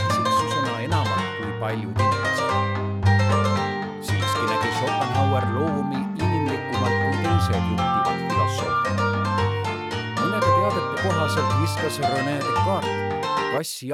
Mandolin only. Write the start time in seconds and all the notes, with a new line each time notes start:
0.92 F#4
1.05 A4
1.18 F#4
1.99 G4
2.11 A#4
2.25 C5
2.38 A#4
2.50 G4
3.06 G4
3.19 A4
3.30 A#4
3.44 A4
3.55 G4
4.08 F#4
4.20 A4
4.35 A#4
4.47 A4
4.61 F#4
4.74 F#4
4.87 D#4
5.01 D4
5.15 D4
6.19 D#4
6.46 G4
6.72 G4
6.84 G4
7.12 F4
7.25 C4
7.53 D4
7.78 C4
8.06 G4
8.32 G4
8.59 A#4
8.85 C5
8.98 A#4
9.24 A4
9.38 F#4
9.65 F4
9.92 F#4
10.18 A#4
10.44 G4
10.71 A#4
10.98 C5
11.10 A#4
11.37 A4
11.50 A4
11.79 C5
12.04 D5
12.18 C5
12.45 A#4
12.57 D4
12.85 G4
13.24 A4
13.38 G4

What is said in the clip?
isiksusena enamat kui paljud inimesed. Siiski nägi Schopenhauer loomi inimlikumalt kui teised juhtivad filosoofid. mõnede teadete kohaselt viskas Rene Descartes kassi